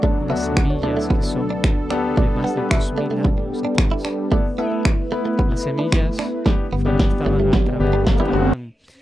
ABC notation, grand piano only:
X:1
M:4/4
L:1/16
Q:1/4=112
K:Glyd
V:1 name="Grand piano"
[D,B,DA] z [D,B,DF]2 z2 [D,B,DE]4 z4 [B,GA]2- | [B,GA]2 z [B,GB]4 z8 [GA] | [B,EA] z [B,EA]2 z2 [B,EB]4 z6 | [B,DG] z2 [B,DG]3 z4 [B,DG] z2 [B,DG] [A,DF]2 |]